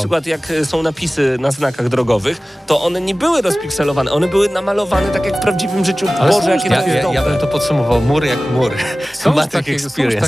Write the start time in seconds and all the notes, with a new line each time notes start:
0.46 closed hi-hat
1.58 closed hi-hat
2.70 closed hi-hat
3.50 A4
3.82 closed hi-hat
4.23 C5
4.93 D3 E3 C4 F#4 A4 C5, kick, closed hi-hat
4.98 D5
5.34 F#5
5.68 closed hi-hat
6.04 D3 C4 F#4 A4 F5, cross-stick, closed hi-hat
6.47 F#5
6.80 closed hi-hat
7.17 D5, kick, closed hi-hat
7.56 D5
7.91 A4, kick, closed hi-hat
8.28 D3 C4 F#4 A4, cross-stick, closed hi-hat
8.62 B4
8.70 C5